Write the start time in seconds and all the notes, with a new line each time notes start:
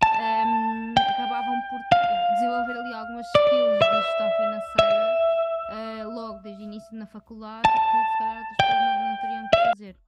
0.03 A5
0.97 G5
1.92 F5
3.35 D5
3.82 E5
4.79 E5
7.65 A5
8.60 G5
9.53 F5